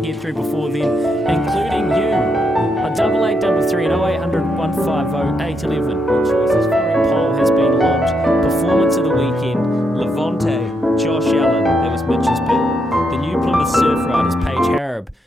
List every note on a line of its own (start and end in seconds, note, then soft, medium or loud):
0.00 0.34 A2 soft
0.00 0.79 D5 soft
0.35 0.78 A3 soft
0.35 0.78 D4 soft
0.35 0.78 F4 soft
0.80 1.24 A3 soft
0.80 1.24 D4 soft
0.80 1.25 F4 soft
0.80 1.05 D5 soft
1.04 1.27 E5 soft
1.26 1.70 D2 soft
1.26 1.48 F#5 medium
1.47 1.70 G5 medium
1.69 2.11 A3 soft
1.69 2.11 D4 soft
1.69 2.12 F#4 soft
1.69 1.92 F#5 medium
1.91 2.14 E5 medium
2.13 2.54 A3 soft
2.13 2.54 D4 soft
2.13 2.55 F#4 soft
2.13 2.36 F#5 medium
2.35 2.57 G5 medium
2.55 3.00 A2 soft
2.55 2.78 A5 medium
2.77 3.00 F#5 medium
2.98 3.41 A3 soft
2.98 3.42 D4 soft
2.98 3.42 F#4 soft
2.98 3.44 E5 medium
3.43 3.85 A3 soft
3.43 3.85 D4 soft
3.43 3.85 F#4 soft
3.43 3.88 D5 medium
3.85 4.30 E2 soft
3.85 6.07 C#5 medium
4.33 4.73 G3 soft
4.33 4.73 C#4 soft
4.33 4.73 G4 soft
4.77 5.17 G3 soft
4.77 5.17 C#4 soft
4.77 5.17 G4 soft
5.21 5.63 D2 soft
5.64 6.05 A3 soft
5.64 6.06 D4 soft
5.64 6.06 F#4 soft
6.08 6.49 A3 soft
6.08 6.49 D4 soft
6.08 6.49 F#4 soft
6.08 6.31 B4 medium
6.29 6.51 C#5 medium
6.50 6.93 A2 soft
6.50 6.72 D5 medium
6.72 6.94 E5 medium
6.94 7.36 A3 soft
6.94 7.36 C#4 soft
6.94 7.36 E4 soft
6.94 7.17 C#5 medium
7.16 7.39 B4 medium
7.39 7.80 A3 soft
7.39 7.80 C#4 soft
7.39 7.80 E4 soft
7.39 7.61 C#5 medium
7.61 7.83 D5 medium
7.81 8.24 E2 soft
7.81 8.03 F#5 medium
8.02 8.24 E5 medium
8.24 8.65 A3 soft
8.24 8.66 C#4 soft
8.24 8.66 E4 soft
8.24 8.69 D5 medium
8.68 9.08 A3 soft
8.68 9.09 C#4 soft
8.68 9.09 E4 soft
8.68 9.11 C#5 medium
9.10 9.54 B2 soft
9.10 11.23 B4 medium
9.55 9.94 G#3 soft
9.55 9.94 B3 soft
9.55 9.94 D4 soft
9.99 10.37 G#3 soft
9.99 10.37 B3 soft
9.99 10.37 D4 soft
10.39 10.80 A2 soft
10.83 11.21 A3 soft
10.83 11.21 C#4 soft
10.83 11.21 E4 soft
11.26 11.62 A3 soft
11.26 11.63 C#4 soft
11.26 11.63 E4 soft
11.43 11.65 E5 medium
11.65 12.06 E2 soft
11.65 12.28 G5 medium
12.08 12.46 A#3 soft
12.08 12.46 C4 soft
12.08 12.46 G4 soft
12.27 12.49 A5 medium
12.49 12.89 A#3 soft
12.49 12.89 C4 soft
12.49 12.89 G4 soft
12.49 12.91 A#5 medium
12.92 13.33 E2 soft
12.92 13.54 C6 medium
13.34 13.71 A#3 soft
13.34 13.71 C4 soft
13.34 13.71 G4 soft
13.53 13.74 D6 medium
13.74 14.13 A#3 soft
13.74 14.13 C4 soft
13.74 14.13 G4 soft
13.74 14.16 E6 medium
14.14 14.57 F2 soft
14.14 14.57 D6 medium
14.57 14.78 A3 soft
14.57 14.78 C4 soft
14.57 14.78 F4 soft
14.57 14.78 C6 medium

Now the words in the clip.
get through before then, including you. On double eight double three and 0800 150 811. Your choices flooring poll has been lobbed. Performance of the weekend: Levante, Josh Allen. That was Mitch's pick. The new Plymouth Surf Riders, Paige Hareb,